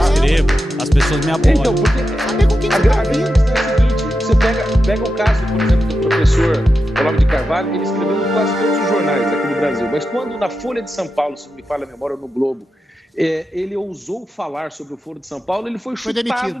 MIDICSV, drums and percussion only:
0, 0, Header, 1, 2, 480
1, 0, Start_track
1, 0, Tempo, 425532
1, 661, Time_signature, 4, 2, 24, 8
1, 15592, End_track
2, 0, Start_track
2, 0, Title_t, "Drums"
2, 75, Note_on_c, 9, 42, 37
2, 181, Note_off_c, 9, 42, 0
2, 181, Note_on_c, 9, 42, 84
2, 294, Note_off_c, 9, 42, 0
2, 315, Note_on_c, 9, 42, 37
2, 420, Note_off_c, 9, 42, 0
2, 420, Note_on_c, 9, 42, 36
2, 533, Note_off_c, 9, 42, 0
2, 555, Note_on_c, 9, 26, 71
2, 555, Note_on_c, 9, 39, 60
2, 661, Note_on_c, 9, 42, 79
2, 667, Note_off_c, 9, 26, 0
2, 667, Note_off_c, 9, 39, 0
2, 774, Note_off_c, 9, 42, 0
2, 795, Note_on_c, 9, 42, 36
2, 901, Note_off_c, 9, 42, 0
2, 901, Note_on_c, 9, 42, 60
2, 1013, Note_off_c, 9, 42, 0
2, 1035, Note_on_c, 9, 42, 35
2, 1036, Note_on_c, 9, 36, 98
2, 1141, Note_off_c, 9, 42, 0
2, 1141, Note_on_c, 9, 39, 110
2, 1141, Note_on_c, 9, 42, 84
2, 1148, Note_off_c, 9, 36, 0
2, 1254, Note_off_c, 9, 39, 0
2, 1254, Note_off_c, 9, 42, 0
2, 1276, Note_on_c, 9, 42, 36
2, 1381, Note_off_c, 9, 42, 0
2, 1381, Note_on_c, 9, 42, 59
2, 1494, Note_off_c, 9, 42, 0
2, 1515, Note_on_c, 9, 42, 34
2, 1620, Note_off_c, 9, 42, 0
2, 1620, Note_on_c, 9, 42, 81
2, 1621, Note_on_c, 9, 36, 111
2, 1733, Note_off_c, 9, 42, 0
2, 1734, Note_off_c, 9, 36, 0
2, 1754, Note_on_c, 9, 42, 35
2, 1860, Note_off_c, 9, 42, 0
2, 1860, Note_on_c, 9, 42, 57
2, 1973, Note_off_c, 9, 42, 0
2, 1994, Note_on_c, 9, 42, 35
2, 2099, Note_off_c, 9, 42, 0
2, 2099, Note_on_c, 9, 39, 111
2, 2099, Note_on_c, 9, 42, 84
2, 2102, Note_on_c, 9, 36, 99
2, 2212, Note_off_c, 9, 39, 0
2, 2212, Note_off_c, 9, 42, 0
2, 2214, Note_off_c, 9, 36, 0
2, 2234, Note_on_c, 9, 42, 34
2, 2340, Note_off_c, 9, 42, 0
2, 2340, Note_on_c, 9, 42, 36
2, 2453, Note_off_c, 9, 42, 0
2, 2475, Note_on_c, 9, 39, 57
2, 2475, Note_on_c, 9, 42, 33
2, 2581, Note_off_c, 9, 42, 0
2, 2581, Note_on_c, 9, 42, 81
2, 2588, Note_off_c, 9, 39, 0
2, 2693, Note_off_c, 9, 42, 0
2, 2715, Note_on_c, 9, 42, 35
2, 2716, Note_on_c, 9, 36, 109
2, 2820, Note_off_c, 9, 42, 0
2, 2820, Note_on_c, 9, 42, 61
2, 2829, Note_off_c, 9, 36, 0
2, 2932, Note_off_c, 9, 42, 0
2, 2956, Note_on_c, 9, 42, 36
2, 3062, Note_off_c, 9, 42, 0
2, 3062, Note_on_c, 9, 39, 106
2, 3062, Note_on_c, 9, 42, 80
2, 3175, Note_off_c, 9, 39, 0
2, 3175, Note_off_c, 9, 42, 0
2, 3197, Note_on_c, 9, 36, 94
2, 3197, Note_on_c, 9, 42, 34
2, 3303, Note_off_c, 9, 42, 0
2, 3303, Note_on_c, 9, 42, 58
2, 3309, Note_off_c, 9, 36, 0
2, 3416, Note_off_c, 9, 42, 0
2, 3437, Note_on_c, 9, 42, 33
2, 3541, Note_off_c, 9, 42, 0
2, 3541, Note_on_c, 9, 42, 79
2, 3654, Note_off_c, 9, 42, 0
2, 3677, Note_on_c, 9, 42, 34
2, 3781, Note_off_c, 9, 42, 0
2, 3781, Note_on_c, 9, 42, 58
2, 3782, Note_on_c, 9, 36, 107
2, 3894, Note_off_c, 9, 42, 0
2, 3895, Note_off_c, 9, 36, 0
2, 3916, Note_on_c, 9, 42, 34
2, 4022, Note_off_c, 9, 42, 0
2, 4022, Note_on_c, 9, 39, 107
2, 4022, Note_on_c, 9, 42, 82
2, 4135, Note_off_c, 9, 39, 0
2, 4135, Note_off_c, 9, 42, 0
2, 4156, Note_on_c, 9, 42, 34
2, 4261, Note_off_c, 9, 42, 0
2, 4261, Note_on_c, 9, 42, 34
2, 4262, Note_on_c, 9, 36, 93
2, 4374, Note_off_c, 9, 42, 0
2, 4375, Note_off_c, 9, 36, 0
2, 4396, Note_on_c, 9, 42, 33
2, 4501, Note_off_c, 9, 42, 0
2, 4501, Note_on_c, 9, 42, 81
2, 4614, Note_off_c, 9, 42, 0
2, 4636, Note_on_c, 9, 42, 36
2, 4741, Note_off_c, 9, 42, 0
2, 4741, Note_on_c, 9, 42, 60
2, 4854, Note_off_c, 9, 42, 0
2, 4876, Note_on_c, 9, 42, 36
2, 4877, Note_on_c, 9, 36, 105
2, 4982, Note_off_c, 9, 42, 0
2, 4982, Note_on_c, 9, 39, 100
2, 4982, Note_on_c, 9, 42, 78
2, 4989, Note_off_c, 9, 36, 0
2, 5027, Note_off_c, 9, 42, 0
2, 5027, Note_on_c, 9, 42, 65
2, 5062, Note_off_c, 9, 42, 0
2, 5062, Note_on_c, 9, 42, 51
2, 5094, Note_off_c, 9, 39, 0
2, 5116, Note_off_c, 9, 42, 0
2, 5116, Note_on_c, 9, 42, 44
2, 5142, Note_off_c, 9, 42, 0
2, 5142, Note_on_c, 9, 42, 36
2, 5187, Note_off_c, 9, 42, 0
2, 5187, Note_on_c, 9, 42, 30
2, 5222, Note_off_c, 9, 42, 0
2, 5222, Note_on_c, 9, 42, 27
2, 5255, Note_off_c, 9, 42, 0
2, 5255, Note_on_c, 9, 42, 33
2, 5289, Note_off_c, 9, 42, 0
2, 5289, Note_on_c, 9, 42, 41
2, 5322, Note_off_c, 9, 42, 0
2, 5322, Note_on_c, 9, 42, 47
2, 5356, Note_off_c, 9, 42, 0
2, 5356, Note_on_c, 9, 36, 95
2, 5356, Note_on_c, 9, 42, 35
2, 5460, Note_off_c, 9, 42, 0
2, 5460, Note_on_c, 9, 42, 81
2, 5469, Note_off_c, 9, 36, 0
2, 5573, Note_off_c, 9, 42, 0
2, 5596, Note_on_c, 9, 42, 36
2, 5701, Note_off_c, 9, 42, 0
2, 5701, Note_on_c, 9, 42, 58
2, 5814, Note_off_c, 9, 42, 0
2, 5835, Note_on_c, 9, 42, 36
2, 5941, Note_off_c, 9, 42, 0
2, 5941, Note_on_c, 9, 39, 101
2, 5941, Note_on_c, 9, 42, 82
2, 5942, Note_on_c, 9, 36, 103
2, 6054, Note_off_c, 9, 39, 0
2, 6054, Note_off_c, 9, 42, 0
2, 6055, Note_off_c, 9, 36, 0
2, 6075, Note_on_c, 9, 42, 34
2, 6180, Note_off_c, 9, 42, 0
2, 6180, Note_on_c, 9, 42, 34
2, 6293, Note_off_c, 9, 42, 0
2, 6315, Note_on_c, 9, 39, 55
2, 6315, Note_on_c, 9, 42, 33
2, 6421, Note_off_c, 9, 42, 0
2, 6421, Note_on_c, 9, 42, 82
2, 6422, Note_on_c, 9, 36, 91
2, 6428, Note_off_c, 9, 39, 0
2, 6533, Note_off_c, 9, 42, 0
2, 6534, Note_off_c, 9, 36, 0
2, 6555, Note_on_c, 9, 42, 38
2, 6660, Note_off_c, 9, 42, 0
2, 6660, Note_on_c, 9, 42, 63
2, 6773, Note_off_c, 9, 42, 0
2, 6795, Note_on_c, 9, 42, 36
2, 6900, Note_off_c, 9, 42, 0
2, 6900, Note_on_c, 9, 39, 103
2, 6900, Note_on_c, 9, 42, 83
2, 7013, Note_off_c, 9, 39, 0
2, 7013, Note_off_c, 9, 42, 0
2, 7036, Note_on_c, 9, 36, 107
2, 7087, Note_on_c, 9, 42, 36
2, 7140, Note_off_c, 9, 42, 0
2, 7140, Note_on_c, 9, 39, 24
2, 7140, Note_on_c, 9, 42, 59
2, 7149, Note_off_c, 9, 36, 0
2, 7173, Note_off_c, 9, 39, 0
2, 7173, Note_on_c, 9, 39, 30
2, 7207, Note_off_c, 9, 39, 0
2, 7207, Note_on_c, 9, 39, 37
2, 7241, Note_off_c, 9, 39, 0
2, 7241, Note_on_c, 9, 39, 44
2, 7252, Note_off_c, 9, 42, 0
2, 7275, Note_on_c, 9, 42, 36
2, 7354, Note_off_c, 9, 39, 0
2, 7380, Note_off_c, 9, 42, 0
2, 7380, Note_on_c, 9, 42, 85
2, 7493, Note_off_c, 9, 42, 0
2, 7515, Note_on_c, 9, 42, 36
2, 7516, Note_on_c, 9, 36, 89
2, 7620, Note_off_c, 9, 42, 0
2, 7620, Note_on_c, 9, 42, 60
2, 7628, Note_off_c, 9, 36, 0
2, 7733, Note_off_c, 9, 42, 0
2, 7755, Note_on_c, 9, 42, 37
2, 7860, Note_off_c, 9, 42, 0
2, 7860, Note_on_c, 9, 39, 104
2, 7860, Note_on_c, 9, 42, 83
2, 7973, Note_off_c, 9, 39, 0
2, 7973, Note_off_c, 9, 42, 0
2, 7995, Note_on_c, 9, 42, 36
2, 8101, Note_off_c, 9, 42, 0
2, 8101, Note_on_c, 9, 36, 102
2, 8101, Note_on_c, 9, 42, 36
2, 8214, Note_off_c, 9, 36, 0
2, 8214, Note_off_c, 9, 42, 0
2, 8234, Note_on_c, 9, 39, 54
2, 8287, Note_on_c, 9, 42, 33
2, 8347, Note_off_c, 9, 39, 0
2, 8400, Note_off_c, 9, 42, 0
2, 15592, End_track
0, 0, End_of_file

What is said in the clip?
eu escrevo, as pessoas me apoiam. Então, porque. É, Saber com quem a, você tá a grande questão é a seguinte: você pega, pega o caso, do, por exemplo, do professor Olavo de Carvalho, ele escreveu em quase todos os jornais aqui do Brasil, mas quando na Folha de São Paulo, se não me falha a memória, no Globo, é, ele ousou falar sobre o Foro de São Paulo, ele foi, foi chutado demitido.